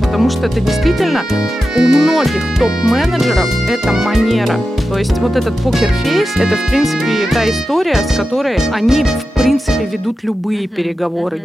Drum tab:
RD |x-xxx-x-x-xxx-xx|x-xxx-xxx-xxx-xx|x-xxx-x-x-xxx-xx|----------------|
HH |--p---p---p---p-|--p---p---p---p-|--p---p---p---p-|----------------|
SD |---oo----oo---o-|----o----o----o-|---oo----o----o-|--oo--o-oo-o-o--|
BD |o----o----o-----|o--o-o----o---o-|o----o----o-----|--oo--o-oo-o-o--|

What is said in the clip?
потому что это действительно у многих топ-менеджеров это манера. То есть вот этот покер-фейс, это, в принципе, та история, с которой они, в принципе, ведут любые uh-huh, переговоры, uh-huh.